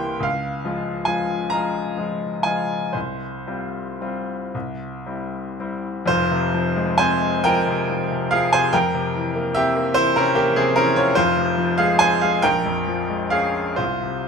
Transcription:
0.00 0.27 C2 medium
0.00 0.27 E3 medium
0.00 0.27 A#3 medium
0.00 0.26 G4 medium
0.00 0.24 G5 medium
0.00 0.26 C6 loud
0.20 0.61 C#2 medium
0.20 1.06 F5 medium
0.64 1.03 F3 soft
0.64 1.03 G#3 soft
0.64 1.03 F4 medium
1.05 1.47 F3 soft
1.05 1.47 G#3 soft
1.05 1.47 F4 soft
1.05 1.50 G#5 medium
1.50 1.93 F3 soft
1.50 1.94 G#3 soft
1.50 1.94 F4 medium
1.50 2.44 A#5 medium
1.97 2.41 F3 soft
1.97 2.41 G#3 soft
1.97 2.41 F4 soft
2.43 2.91 F3 soft
2.43 2.91 G#3 soft
2.43 2.91 F4 medium
2.43 2.94 G#5 medium
2.93 3.45 C2 soft
2.93 4.53 C5 medium
3.47 3.97 G3 soft
3.47 3.97 C4 soft
3.47 3.97 F4 soft
4.01 4.50 G3 soft
4.01 4.50 C4 soft
4.01 4.51 F4 soft
4.54 5.05 C2 medium
5.06 5.55 G3 soft
5.06 5.55 C4 soft
5.06 5.55 E4 soft
5.60 6.05 G3 soft
5.60 6.05 C4 soft
5.60 6.05 E4 soft
6.06 8.69 F1 medium
6.06 8.68 F2 medium
6.06 6.95 F4 medium
6.06 6.97 C5 loud
6.32 6.67 C3 medium
6.54 6.90 F3 medium
6.76 7.12 G#3 medium
6.98 7.35 C4 medium
6.98 7.41 C5 medium
6.98 7.44 G#5 loud
7.22 7.58 G#3 medium
7.44 7.81 F3 medium
7.44 8.28 A#4 medium
7.44 8.31 G5 loud
7.67 8.02 C3 medium
7.90 8.24 F3 medium
8.12 8.45 C3 soft
8.31 8.66 F3 medium
8.31 8.51 G#4 medium
8.31 8.52 F5 loud
8.53 8.74 C3 medium
8.53 8.73 C5 medium
8.53 8.73 G#5 loud
8.73 11.13 F2 medium
8.73 9.51 A#4 medium
8.73 9.55 G5 loud
8.95 9.27 C3 medium
9.15 9.47 E3 medium
9.36 9.68 A#3 medium
9.54 9.88 C4 medium
9.54 9.93 G4 medium
9.54 9.95 E5 loud
9.76 10.08 A#3 medium
9.94 10.28 E3 medium
9.94 10.15 E4 medium
9.94 10.15 C5 loud
10.16 10.49 C3 medium
10.16 10.36 C#4 medium
10.16 10.36 A#4 loud
10.35 10.69 E3 medium
10.35 10.55 A#3 medium
10.35 10.56 G4 loud
10.56 10.89 C3 medium
10.56 10.76 C4 medium
10.56 10.77 G#4 loud
10.76 11.09 E3 medium
10.76 10.96 C#4 medium
10.76 10.96 A#4 loud
10.96 11.17 C3 medium
10.96 11.15 F4 medium
10.96 11.16 C#5 loud
11.15 12.39 F1 medium
11.15 12.40 F2 medium
11.15 11.74 F4 medium
11.15 11.77 C5 loud
11.37 11.70 C3 medium
11.58 11.91 F3 medium
11.78 12.13 G#3 medium
11.78 11.99 G#4 medium
11.78 11.99 F5 loud
11.99 12.35 C4 medium
11.99 12.20 C5 medium
11.99 12.21 G#5 loud
12.21 12.44 G#3 medium
12.21 12.42 G#4 medium
12.21 12.43 F5 medium
12.42 13.75 A#1 medium
12.42 13.28 A#4 medium
12.42 13.32 G5 loud
12.66 13.01 F2 medium
12.87 13.23 F3 medium
13.09 13.46 G#3 soft
13.30 13.69 C#4 medium
13.30 13.75 G#4 medium
13.30 13.78 F5 medium
13.54 13.76 F4 medium
13.76 14.27 C2 medium
13.76 14.27 F4 medium
13.76 14.27 C5 medium
14.03 14.27 C3 soft

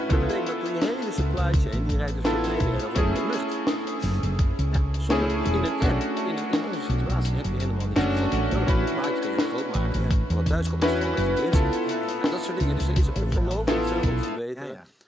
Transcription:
0.00 0.12 C#4 medium
0.00 0.10 E4 medium
0.00 0.13 F#4 medium
0.00 0.12 B4 medium
0.09 0.26 C#2 medium
0.09 2.20 B3 medium
0.09 2.21 E4 medium
0.09 2.21 F4 medium
0.09 2.22 A4 medium
0.09 kick loud
0.09 closed hi-hat medium
0.30 closed hi-hat medium
0.47 closed hi-hat medium
0.66 closed hi-hat soft
0.81 snare loud
0.81 closed hi-hat medium
1.02 closed hi-hat medium
1.18 1.33 C#2 medium
1.18 closed hi-hat medium
1.37 1.65 C#2 medium
1.37 closed hi-hat soft
1.54 kick loud
1.54 closed hi-hat loud
1.72 2.55 A1 medium
1.72 closed hi-hat medium
1.89 kick medium
1.89 closed hi-hat medium
2.08 closed hi-hat soft
2.25 2.92 B3 medium
2.25 2.93 E4 medium
2.25 2.93 F4 medium
2.25 2.93 A4 medium
2.25 snare loud
2.25 closed hi-hat medium
2.44 snare soft
2.44 closed hi-hat medium
2.60 2.76 B1 medium
2.60 kick medium
2.60 closed hi-hat medium
2.80 closed hi-hat medium
2.95 3.12 F#1 loud
2.95 5.06 A3 medium
2.95 5.07 C#4 medium
2.95 5.07 E4 medium
2.95 5.08 G#4 medium
2.95 kick loud
2.95 closed hi-hat loud
3.16 closed hi-hat medium
3.33 closed hi-hat medium
3.52 closed hi-hat medium
3.67 snare loud
3.67 closed hi-hat loud
3.87 closed hi-hat medium
4.03 4.19 F#1 medium
4.03 closed hi-hat soft
4.23 4.51 F#1 medium
4.23 closed hi-hat medium
4.39 kick loud
4.39 closed hi-hat medium
4.59 5.41 C#2 medium
4.59 closed hi-hat medium
4.74 kick medium
4.74 closed hi-hat medium
4.94 closed hi-hat medium
5.10 5.78 A3 medium
5.10 5.78 C#4 medium
5.10 5.78 E4 medium
5.10 5.79 G#4 medium
5.10 snare loud
5.10 closed hi-hat medium
5.30 closed hi-hat medium
5.46 5.62 E1 medium
5.46 closed hi-hat medium
5.65 closed hi-hat medium
5.81 5.98 B1 loud
5.81 7.92 A3 medium
5.81 7.92 C#4 medium
5.81 7.93 D4 medium
5.81 7.93 F#4 medium
5.81 kick loud
5.81 closed hi-hat medium
6.01 closed hi-hat medium
6.17 closed hi-hat medium
6.38 closed hi-hat medium
6.53 snare loud
6.53 closed hi-hat loud
6.73 closed hi-hat soft
6.89 7.05 B1 medium
6.89 closed hi-hat medium
7.09 7.36 B1 medium
7.09 closed hi-hat medium
7.25 closed hi-hat medium
7.44 7.96 F#1 medium
7.44 closed hi-hat medium
7.60 closed hi-hat medium
7.80 closed hi-hat medium
7.95 8.25 F#1 loud
7.95 8.63 A3 medium
7.95 8.64 C#4 medium
7.95 8.64 D4 medium
7.95 8.64 F#4 loud
7.95 snare loud
7.95 closed hi-hat loud
8.16 snare soft
8.16 closed hi-hat medium
8.32 8.48 A1 medium
8.32 closed hi-hat medium
8.51 8.65 A1 loud
8.51 closed hi-hat medium
8.66 8.83 A1 medium
8.66 10.77 C#4 medium
8.66 10.78 E4 medium
8.66 10.78 F#4 medium
8.66 10.79 B4 medium
8.66 kick loud
8.66 closed hi-hat loud
8.66 cabasa medium
8.87 closed hi-hat medium
8.87 cabasa soft
9.04 closed hi-hat medium
9.22 closed hi-hat medium
9.22 cabasa medium
9.39 snare loud
9.39 closed hi-hat loud
9.39 cabasa medium
9.58 closed hi-hat medium
9.58 cabasa soft
9.74 9.90 A1 medium
9.74 closed hi-hat medium
9.94 10.22 A1 medium
9.94 closed hi-hat medium
9.94 cabasa medium
10.10 kick loud
10.10 closed hi-hat medium
10.10 cabasa medium
10.30 11.12 E2 medium
10.30 closed hi-hat medium
10.30 cabasa soft
10.46 kick medium
10.46 closed hi-hat medium
10.65 closed hi-hat medium
10.65 cabasa medium
10.81 11.49 C#4 medium
10.81 11.50 E4 medium
10.81 11.50 F#4 medium
10.81 11.50 B4 loud
10.81 snare loud
10.81 closed hi-hat loud
10.81 cabasa medium
11.01 closed hi-hat medium
11.01 cabasa soft
11.17 11.33 F#1 medium
11.17 closed hi-hat medium
11.37 closed hi-hat medium
11.37 cabasa medium
11.52 11.69 C#2 loud
11.52 13.63 B3 medium
11.52 13.64 E4 medium
11.52 13.64 F4 medium
11.52 13.65 A4 medium
11.52 kick loud
11.52 closed hi-hat loud
11.52 cabasa medium
11.72 closed hi-hat medium
11.72 cabasa medium
11.89 closed hi-hat medium
12.08 closed hi-hat medium
12.08 cabasa medium
12.24 snare loud
12.24 closed hi-hat medium
12.24 cabasa medium
12.44 closed hi-hat medium
12.44 cabasa medium
12.60 12.76 C#2 medium
12.60 closed hi-hat medium
12.79 13.08 C#2 medium
12.79 closed hi-hat medium
12.79 cabasa medium
12.96 kick loud
12.96 closed hi-hat loud
12.96 cabasa medium
13.16 13.98 A1 medium
13.16 closed hi-hat medium
13.16 cabasa soft
13.32 kick medium
13.32 closed hi-hat medium
13.51 closed hi-hat medium
13.51 cabasa medium
13.67 14.35 B3 medium
13.67 14.35 E4 medium
13.67 14.36 F4 medium
13.67 14.36 A4 medium
13.67 snare loud
13.67 closed hi-hat loud
13.67 cabasa medium
13.87 closed hi-hat medium
13.87 cabasa soft
14.03 14.19 B1 medium
14.03 kick medium
14.03 closed hi-hat medium
14.23 closed hi-hat medium
14.23 cabasa medium

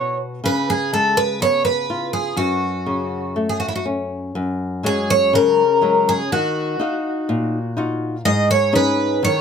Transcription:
0.00 0.40 B2 medium
0.00 0.42 F#4 medium
0.00 0.16 C#5 medium
0.44 2.33 C#3 medium
0.44 0.70 B4 medium
0.70 0.93 G#4 medium
0.93 1.39 G#3 medium
0.93 1.18 A4 medium
1.17 1.42 B4 medium
1.40 1.87 B3 medium
1.40 1.64 C#5 medium
1.65 2.13 B4 medium
1.90 2.36 F4 medium
2.13 2.37 G#4 medium
2.36 4.31 F#2 medium
2.36 3.44 F#4 medium
2.86 3.34 C#3 soft
3.36 3.84 A3 medium
3.49 3.58 G#4 medium
3.60 3.68 F#4 medium
3.69 3.75 E4 medium
3.76 3.85 F#4 medium
3.86 4.34 C#4 medium
4.35 5.31 F#2 medium
4.83 5.63 F#3 soft
4.83 5.63 G#3 soft
4.83 5.63 C#4 medium
4.83 5.11 G#4 medium
5.10 5.35 C#5 medium
5.33 6.29 C#3 medium
5.33 6.10 A#4 medium
5.81 6.21 F#3 soft
5.81 6.21 G#3 soft
5.81 6.22 C#4 soft
6.09 6.32 G#4 medium
6.32 6.79 D#3 medium
6.32 7.73 F#4 medium
6.79 7.57 D#4 medium
6.79 7.58 F#4 medium
6.79 7.58 F5 soft
7.29 8.23 A#2 medium
7.77 8.16 D#4 soft
7.77 8.16 F4 soft
7.77 8.16 F#4 medium
8.25 9.19 G#2 medium
8.25 8.50 D#5 medium
8.51 8.75 C#5 medium
8.73 9.40 C#4 medium
8.73 9.40 D#4 soft
8.73 9.40 G#4 medium
8.73 9.24 B4 medium
9.23 9.40 D#3 medium
9.23 9.40 C#5 medium

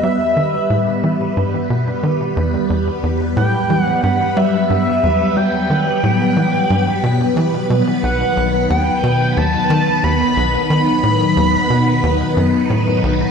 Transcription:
0.00 7.99 G3 medium
0.00 0.24 G3 medium
0.00 13.30 B3 medium
0.00 13.30 B4 medium
0.00 2.66 E5 medium
0.00 1.33 E5 loud
0.37 0.57 D#3 medium
0.70 0.91 A2 loud
1.04 1.34 E3 medium
1.37 1.57 G2 medium
1.70 1.91 B2 medium
2.03 2.34 D#3 medium
2.37 2.57 E2 loud
2.70 2.91 E2 medium
2.70 7.99 F#3 medium
3.03 3.34 E2 medium
3.37 3.57 A2 loud
3.37 3.81 G5 loud
3.70 4.01 E3 medium
3.81 4.03 F#5 loud
4.03 4.24 G2 loud
4.03 4.38 F#5 loud
4.37 4.57 G3 loud
4.37 5.38 E5 loud
4.70 4.91 G2 loud
5.03 5.24 E2 loud
5.36 5.57 G3 medium
5.36 7.70 G5 loud
5.70 5.91 D#3 medium
6.03 6.24 A2 loud
6.37 6.67 E3 medium
6.70 6.91 G2 loud
7.03 7.24 B2 medium
7.37 7.57 E3 medium
7.70 7.82 B2 medium
8.03 8.24 B1 medium
8.03 13.30 D#3 medium
8.03 13.30 F#3 medium
8.03 8.66 F#5 medium
8.37 8.67 B1 medium
8.70 8.91 D#2 loud
8.70 9.39 G5 medium
9.04 9.34 B2 medium
9.37 9.57 D#2 loud
9.37 10.05 A5 loud
9.70 9.91 D#3 loud
10.04 10.24 D#2 loud
10.04 10.70 B5 loud
10.37 10.57 B1 loud
10.70 10.91 D#3 medium
10.70 12.66 B5 loud
11.04 11.24 A2 medium
11.37 11.57 D#2 loud
11.70 12.01 B2 medium
12.03 12.24 D#2 loud
12.37 12.57 F#2 medium
12.70 13.01 A2 medium
13.03 13.24 B1 loud

